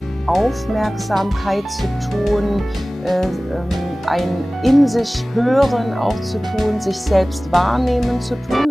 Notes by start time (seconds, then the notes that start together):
Already playing: C#2 A2 G3 A3 C#4 E4 G4
0.35 B1 A2 G3 C#4, kick, ride
0.39 E4 C#5
0.68 C#3 G3 B3 E5
0.82 A1 A2 G3 C#4 E4, hi-hat pedal
0.87 G5
0.99 snare
1.15 B5, snare
1.31 D2 D3 A3 C#4 F#4 C#6, kick, crash
1.35 F#4
1.65 A5
1.79 B1 D3 A3 C#4 F#4 F#5, kick, snare, hi-hat pedal, ride
2.11 E3 F#3 C#4 D5, ride
2.26 A1 D3 A3 C#4 F#4, kick, ride
2.31 C#5
2.59 A4, kick
2.74 D2 D3 A3 C#4 F#4, kick, snare, hi-hat pedal, ride
3.06 muted upright bass stroke, snare, ride
3.23 C#2 C#3 E3 G3 B3 E4 G4, kick, ride
3.70 E2 C#3 G3 B3 E4 G5, kick, snare, hi-hat pedal, ride
4.03 E5, ride
4.18 F#2 E3 A#3 C#4 F#4, kick, ride
4.53 F#5
4.66 F#2 A#2 E3 A#3 C#4, kick, snare, hi-hat pedal, ride
4.98 muted upright bass stroke, ride
5.14 B2 A3 B3 D4 F#4, kick, ride
5.47 D3 A3 C#4
5.62 A2 B2 A3 D4 F#4, kick, snare, hi-hat pedal, ride
5.66 F#5
5.96 E5
6.10 F#2 B2 A3 D4, kick, ride
6.14 F#4
6.43 F#5, snare
6.58 E2 B2 A3 D4 F#4, kick, snare, hi-hat pedal, ride
6.90 ride
7.05 D2 B2 D3 A3 C#4 D4 E4 F#4, kick, ride
7.54 C#2 B2 A3 D4 F#4, kick, snare, hi-hat pedal, ride
7.87 ride
8.02 B1 B2 A3 D4 F#4, kick, ride
8.49 A1 B2 F#3 A3 B3 D4 F#4 A4 D5, hi-hat pedal, high tom